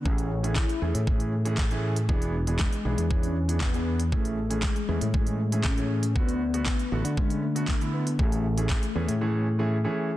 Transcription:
<<
  \new Staff \with { instrumentName = "Grand piano" } { \time 4/4 \key a \major \tempo 4 = 118 <e a cis' gis'>8 r16 <e a cis' gis'>8 r16 <e a cis' gis'>16 r16 <e a cis' gis'>8 r16 <e a cis' gis'>16 r16 <e a cis' gis'>8 r16 | <e b d' gis'>8 r16 <e b d' gis'>8 r16 <e b d' gis'>16 r16 <e b d' gis'>8 r16 <e b d' gis'>16 r16 <e b d' gis'>8 r16 | <e a cis' gis'>8 r16 <e a cis' gis'>8 r16 <e a cis' gis'>16 r16 <e a cis' gis'>8 r16 <e a cis' gis'>16 r16 <e a cis' gis'>8 r16 | <d a b fis'>8 r16 <d a b fis'>8 r16 <d a b fis'>16 r16 <d a b cis'>8 r16 <d a b fis'>16 r16 <d a b e'>8 r16 |
<e a cis' gis'>8 r16 <e a cis' gis'>8 r16 <e a cis' gis'>16 r16 <e a cis' gis'>8 r16 <e a cis' gis'>16 r16 <e a cis' gis'>8 r16 | }
  \new Staff \with { instrumentName = "Soft synth lead" } { \time 4/4 \key a \major cis'4 e'4. r4. | r4 gis4 cis'4 b4 | a4 gis2 cis'4 | b4 b4 gis8 a4 b8 |
a2.~ a8 r8 | }
  \new Staff \with { instrumentName = "Fingered electric bass" } { \clef bass \time 4/4 \key a \major a,,4. e,16 a,2~ a,16 | e,,4. b,,16 e,2~ e,16 | a,,4. e,16 a,2~ a,16 | d,4. a,,16 d2~ d16 |
a,,4. e,16 a,2 r16 | }
  \new DrumStaff \with { instrumentName = "Drums" } \drummode { \time 4/4 bd16 hh8 hh16 <hc bd sn>16 hh8 hh16 bd16 hh8 hh16 <hc bd sn>16 hh8 hh16 | bd16 hh8 hh16 <hc bd sn>16 hh8 hh16 bd16 hh8 hh16 <hc bd sn>16 hh8 hh16 | bd16 hh8 hh16 <hc bd sn>16 hh8 hh16 bd16 hh8 hh16 <hc bd sn>16 hh8 hh16 | bd16 hh8 hh16 <hc bd sn>16 hh8 hh16 bd16 hh8 hh16 <hc bd sn>16 hh8 hh16 |
bd16 hh8 hh16 <hc bd sn>16 hh8 hh16 r4 r4 | }
>>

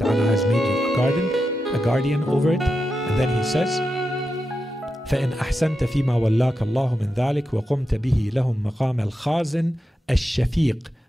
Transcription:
<<
  \new Staff \with { instrumentName = "Alto saxophone" } { \time 4/4 \key b \mixolydian \tempo 4 = 94 b'8. cis''8. b'8 b'8 gis'4 r8 | fis'8 a'8 fis'2~ fis'8 r8 | b'8. cis''8. b'8 b'4 fis'4 | gis'8 gis'4 fis'2 r8 | }
  \new Staff \with { instrumentName = "FM electric piano" } { \time 4/4 \key b \mixolydian << { r1 | r2. gis''8 e''8 | r1 | r1 | } \\ { <b cis' e' gis'>2.~ <b cis' e' gis'>8 <cis a cis' fis' a'>8~ | <cis a cis' fis' a'>2.~ <cis a cis' fis' a'>8 r8 | <b e' fis' b'>1 | <b, cis' e' gis' b'>2 <b dis' fis' b'>2 | } >> }
>>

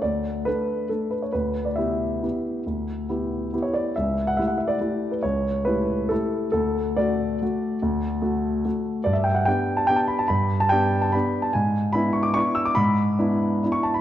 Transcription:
\new Staff \with { instrumentName = "Grand piano" } { \time 3/4 \key d \major \tempo 4 = 142 << { d''4 b'4 a'8 b'16 cis''16 | b'8. d''16 e''2~ | e''2~ e''16 cis''16 d''8 | e''8. fis''16 e''16 fis''16 e''16 d''4 b'16 |
cis''4 b'4 a'4 | a'4 d''2~ | d''2 r4 | d''16 e''16 g''16 fis''16 g''8. a''16 g''16 a''16 b''16 a''16 |
b''8. a''16 g''8. a''16 b''8. a''16 | gis''4 b''8 cis'''16 d'''16 cis'''8 e'''16 d'''16 | b''2~ b''16 cis'''16 a''16 b''16 | } \\ { d,4 <a d' a'>4 <a d'>4 | d,4 <b e' g'>4 <b e' g'>4 | d,4 <b e' g'>4 <b e' g'>4 | cis,4 <a e' g'>4 <a e' g'>4 |
cis,4 <a e' g'>4 <a e' g'>4 | d,4 <a fis'>4 <a fis'>4 | d,4 <a fis'>4 <a fis'>4 | g,4 <b d' g'>4 <b d' g'>4 |
g,4 <b d' g'>4 <b d' g'>4 | gis,4 <b d' e'>4 <b d' e'>4 | gis,4 <b d' e'>4 <b d' e'>4 | } >> }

